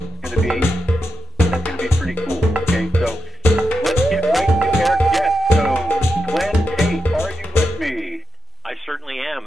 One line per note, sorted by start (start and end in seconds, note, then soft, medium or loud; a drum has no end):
0.00 high conga medium
0.24 djembe slap soft
0.24 djembe tone medium
0.24 shekere soft
0.36 bombo low loud
0.36 djembe bass medium
0.36 low conga medium
0.36 shekere soft
0.50 bombo rim medium
0.50 cowbell soft
0.50 djembe slap soft
0.62 djembe slap medium
0.62 djembe tone medium
0.62 high conga medium
0.62 shekere medium
0.88 bombo low loud
0.88 cowbell soft
0.88 djembe slap soft
1.02 djembe tone medium
1.02 shekere soft
1.14 djembe slap soft
1.39 bombo low loud
1.39 cowbell medium
1.39 djembe slap soft
1.39 high conga medium
1.39 djembe bass medium
1.39 low conga medium
1.39 shekere medium
1.53 bombo rim medium
1.53 djembe tone medium
1.53 shekere soft
1.66 bombo rim soft
1.66 djembe slap medium
1.66 high conga soft
1.79 bombo rim soft
1.79 cowbell medium
1.79 djembe slap soft
1.79 shekere soft
1.91 bombo rim soft
1.91 bombo low loud
1.91 djembe tone medium
1.91 shekere medium
2.05 high conga medium
2.17 cowbell medium
2.30 djembe slap soft
2.30 djembe tone medium
2.30 shekere soft
2.42 bombo low loud
2.42 djembe bass medium
2.42 low conga medium
2.42 shekere soft
2.56 bombo rim medium
2.56 cowbell medium
2.68 djembe slap medium
2.68 djembe tone medium
2.68 high conga medium
2.68 shekere medium
2.94 bombo low loud
2.94 cowbell medium
2.94 djembe slap soft
3.07 djembe tone medium
3.07 shekere soft
3.45 3.73 A4 loud
3.45 bombo low loud
3.45 cowbell medium
3.45 djembe slap soft
3.45 high conga medium
3.45 djembe bass medium
3.45 low conga medium
3.45 shekere medium
3.58 bombo rim medium
3.58 djembe tone medium
3.58 shekere soft
3.71 3.98 B4 loud
3.71 bombo rim soft
3.71 djembe slap medium
3.71 high conga soft
3.84 bombo rim soft
3.84 cowbell medium
3.84 djembe slap soft
3.84 shekere soft
3.96 4.22 D5 loud
3.96 bombo rim soft
3.96 bombo low loud
3.96 djembe tone medium
3.96 shekere medium
4.12 high conga medium
4.23 7.01 G5 loud
4.23 cowbell medium
4.36 djembe slap soft
4.36 djembe tone medium
4.36 shekere soft
4.48 bombo low loud
4.48 djembe bass medium
4.48 low conga medium
4.48 shekere soft
4.61 bombo rim medium
4.61 cowbell soft
4.61 djembe slap soft
4.73 djembe slap medium
4.73 djembe tone medium
4.73 high conga loud
4.73 shekere medium
4.99 bombo low medium
4.99 cowbell medium
4.99 djembe slap soft
5.12 djembe tone medium
5.25 djembe slap soft
5.50 bombo low medium
5.50 cowbell medium
5.50 high conga medium
5.50 djembe bass medium
5.50 low conga medium
5.50 shekere medium
5.64 bombo rim medium
5.64 djembe slap soft
5.64 djembe tone medium
5.76 djembe slap medium
5.76 shekere soft
5.89 cowbell medium
5.89 djembe slap soft
5.89 shekere soft
6.01 bombo low loud
6.01 djembe slap soft
6.01 djembe tone medium
6.01 high conga soft
6.01 shekere medium
6.16 high conga medium
6.28 cowbell soft
6.28 shekere soft
6.41 bombo rim soft
6.41 djembe slap soft
6.41 djembe tone medium
6.41 shekere soft
6.53 bombo rim soft
6.53 bombo low medium
6.53 high conga soft
6.53 djembe bass medium
6.53 low conga medium
6.53 shekere soft
6.67 cowbell medium
6.79 bombo rim soft
6.79 djembe slap medium
6.79 djembe tone medium
6.79 high conga medium
6.79 shekere medium
7.05 bombo low loud
7.05 cowbell medium
7.05 djembe bass soft
7.19 bombo rim soft
7.19 high conga soft
7.19 djembe bass medium
7.19 shekere soft
7.31 djembe slap medium
7.31 shekere soft
7.44 djembe slap medium
7.44 high conga soft
7.55 bombo low medium
7.55 cowbell medium
7.55 djembe bass medium
7.55 low conga medium
7.55 shekere medium